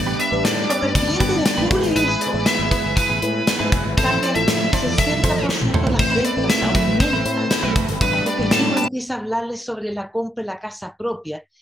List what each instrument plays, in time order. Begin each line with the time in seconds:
Already playing: fretless electric bass A1, fm electric piano G3 B3 D4 B4, analog synth pad G3 D4, lead electric guitar D5
0.06 clean electric guitar B3 D4 G4 B4
0.19 clean electric guitar B3 D4 G4 B4, lead electric guitar E5, closed hi-hat
0.31 fretless electric bass A1, fm electric piano G3 B3 D4 B4, muted clean electric guitar stroke
0.44 fretless electric bass A2, lead electric guitar D5, muted clean electric guitar stroke, snare, closed hi-hat, tambourine
0.57 muted clean electric guitar stroke
0.69 clean electric guitar B3 D4 G4 B4, closed hi-hat
0.82 fretless electric bass G2, muted clean electric guitar stroke
0.95 fretless electric bass D2, lead electric guitar D5, muted clean electric guitar stroke, kick, closed hi-hat
1.07 muted clean electric guitar stroke
1.20 fretless electric bass G1, fm electric piano G3 B3 D4 B4, clean electric guitar B3 D4 G4 B4, kick, closed hi-hat
1.32 muted clean electric guitar stroke
1.45 muted clean electric guitar stroke, snare, closed hi-hat, tambourine
1.57 fretless electric bass A1, clean electric guitar B3 D4 G4 B4
1.70 fretless electric bass A1, fm electric piano G#3 B3 E4 B4, analog synth pad E4 G#4 B4, muted clean electric guitar stroke, kick, closed hi-hat
1.83 fretless electric bass G#1, muted clean electric guitar stroke, closed hi-hat
1.95 fretless electric bass A1, lead electric guitar B4, muted clean electric guitar stroke, closed hi-hat
2.08 clean electric guitar B3 E4 G#4 B4
2.21 clean electric guitar B3 E4 G#4 B4, lead electric guitar D5, closed hi-hat
2.33 fretless electric bass A1, fm electric piano G#3 B3 E4 B4, muted clean electric guitar stroke
2.46 lead electric guitar E5, muted clean electric guitar stroke, snare, closed hi-hat, tambourine
2.59 fretless electric bass G#1, muted clean electric guitar stroke
2.71 clean electric guitar B3 E4 G#4 B4, kick, closed hi-hat
2.83 fretless electric bass G1, clean electric guitar B3 E4 G#4 B4
2.96 lead electric guitar B4, muted clean electric guitar stroke, kick, closed hi-hat
3.09 fretless electric bass A1, clean electric guitar B3 E4 G#4 B4
3.22 fretless electric bass A2, fm electric piano G#3 B3 E4 B4, muted clean electric guitar stroke, closed hi-hat
3.34 muted clean electric guitar stroke
3.47 muted clean electric guitar stroke, snare, closed hi-hat, tambourine
3.59 fretless electric bass G#2, clean electric guitar B3 E4 G#4 B4
3.72 fretless electric bass F1, clean electric guitar B3 E4 G#4 B4, kick, closed hi-hat
3.85 fretless electric bass G#1, muted clean electric guitar stroke
3.97 fretless electric bass A1, fm electric piano F3 C4 E4 A4, analog synth pad F3, lead electric guitar C5, muted clean electric guitar stroke, kick, closed hi-hat
4.10 clean electric guitar C4 E4 A4 C5
4.22 clean electric guitar C4 E4 A4 C5, lead electric guitar D5, closed hi-hat
4.35 fretless electric bass A1, fm electric piano F3 C4 E4 A4, lead electric guitar E5, muted clean electric guitar stroke, closed hi-hat
4.48 fretless electric bass A2, muted clean electric guitar stroke, snare, closed hi-hat, tambourine
4.61 muted clean electric guitar stroke
4.73 clean electric guitar C4 E4 A4 C5, lead electric guitar D5, kick, closed hi-hat
4.86 fretless electric bass E2, muted clean electric guitar stroke
4.98 lead electric guitar E5, muted clean electric guitar stroke, kick, closed hi-hat
5.11 fretless electric bass C2, muted clean electric guitar stroke
5.23 fretless electric bass G1, fm electric piano F3 C4 E4 A4, clean electric guitar C4 E4 A4 C5, kick, closed hi-hat
5.36 fretless electric bass A1, muted clean electric guitar stroke
5.49 snare
5.61 fretless electric bass A1, muted clean electric guitar stroke, high tom
5.74 fretless electric bass A2, clean electric guitar C4 E4 A4 C5, mid tom
5.87 muted clean electric guitar stroke, floor tom
5.98 fretless electric bass A1, fm electric piano A3 C4 E4 B4, analog synth pad A3 C4, lead electric guitar C5, muted clean electric guitar stroke, kick, splash
6.11 clean electric guitar A3 C4 E4 B4
6.24 clean electric guitar A3 C4 E4 B4, lead electric guitar D5, closed hi-hat
6.36 fretless electric bass A1, fm electric piano A3 C4 E4 B4, muted clean electric guitar stroke
6.49 lead electric guitar E5, muted clean electric guitar stroke, snare, closed hi-hat, tambourine
6.62 fretless electric bass B1, muted clean electric guitar stroke
6.75 clean electric guitar A3 C4 E4 B4, kick, closed hi-hat
6.87 fretless electric bass A1, clean electric guitar A3 C4 E4 B4
7.00 lead electric guitar C5, kick, closed hi-hat
7.13 fretless electric bass A1, clean electric guitar A3 C4 E4 B4
7.25 fretless electric bass A2, fm electric piano A3 C4 E4 B5, muted clean electric guitar stroke, closed hi-hat
7.38 muted clean electric guitar stroke
7.50 muted clean electric guitar stroke, snare, closed hi-hat, tambourine
7.63 fretless electric bass B1, clean electric guitar A3 C4 E4 B4
7.75 fretless electric bass F1, clean electric guitar A3 C4 E4 B4, kick, closed hi-hat
7.88 fretless electric bass G1, muted clean electric guitar stroke, closed hi-hat
8.01 fretless electric bass A1, fm electric piano G3 B3 D4 B4, analog synth pad G3 D4, lead electric guitar B4, muted clean electric guitar stroke, kick, closed hi-hat
8.13 clean electric guitar B3 D4 G4 B4
8.26 clean electric guitar B3 D4 G4 B4, lead electric guitar D5, closed hi-hat
8.38 fretless electric bass A1, fm electric piano G3 B3 D4 B4, muted clean electric guitar stroke
8.51 fretless electric bass A2, lead electric guitar A5, muted clean electric guitar stroke, snare, closed hi-hat, tambourine
8.63 muted clean electric guitar stroke
8.76 clean electric guitar B3 D4 G4 B4, closed hi-hat